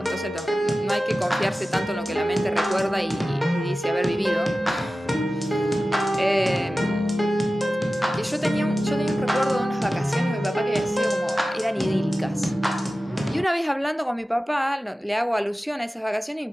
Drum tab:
HH |x--------x--------x-----x--------x--------o-----|x--------x--------x-----x-x-x-x--------x--------|------------------------------------------------|x--------x--------x-----x-x-x-x--------x--------|
CP |------------------------------------x-----------|------------------------x-----------------------|------------------------------------x-----------|------------------------x-----------------------|
BD |------------------o-----------o--------o--------|o-----------------o--------------------o--o-----|------------------o-----------o--------o--------|o-----------------o--------------------o--o-----|

HH |x--------x--------x-----x--------x--------o-----|x--------x--------x-----x-x-x-x--------x--------|x--------x--------x-----x-x-x----x--------x-----|x--------x--------x-----x-x-x-x--------x--------|
CP |------------------------------------x-----------|------------------------x-----------------------|------------------------------------x-----------|------------------------x-----------------------|
BD |------------------o-----------o--------o--------|o-----------------o--------------------o--o-----|------------------o-----------------------------|o-----------------o--------------------o--o-----|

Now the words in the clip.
Entonces no, hay que confiarse tanto en lo que la mente recuerda y, dice haber vivido. Em, que yo tenía, un, yo tenía un recuerdo de unas vacaciones de mi papá que había sido como, eran idílicas. Y una vez hablando con mi papá, le hago alusión a esas vacaciones y mi